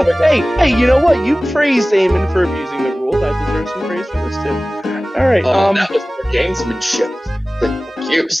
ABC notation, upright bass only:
X:1
M:3/4
L:1/8
Q:"Swing" 1/4=174
K:G#m
V:1 name="Upright bass" clef=bass
^E,,3 A,,, ^B,,, =D,, | D,,4 z2 | D,,4 z2 | G,,,4 z2 |
D,,4 z2 | [K:F#] F,,4 z2 | B,,,4 z2 | G,,,4 z2 |]